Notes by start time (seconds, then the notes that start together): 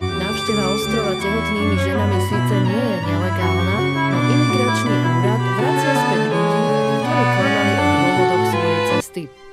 Already playing: D6
0.11 E2 G4
0.30 D2
0.48 C#2 A4
0.84 D2 G4
1.03 F#4
1.21 E2 E4 C#6
1.58 F#2 D4
1.77 C#4
1.95 G2 B3 B5
2.13 F#4
2.31 B2 E4
2.50 D4
2.67 A#2 C#4 A#5
3.04 G2 D4 B5
3.23 E4
3.40 F#2 F#4 C#6
3.59 G4
3.77 C#3 F#4
3.95 E4
4.13 B2 D4 D6
4.50 A2 F#4
4.68 E4
4.86 B2 D4 B5
5.04 E4
5.22 F#4
5.40 G4
5.59 C#3 F#4 A4 A5
5.77 C#4
5.95 D3 B3
6.14 A3
6.32 E3 G#3 C#5 G#5
6.68 D3 A3
6.86 C#3
7.04 B2 B3 D5 F#5
7.41 A2 C#4
7.60 G#2
7.78 F#2 D4 A4
7.97 C#3
8.15 B2 F#4
8.34 A2
8.52 G#2 F4 B4 G#5
8.60 A5
8.69 G#5
8.77 A5
8.85 G#5
8.90 A2 D4 A5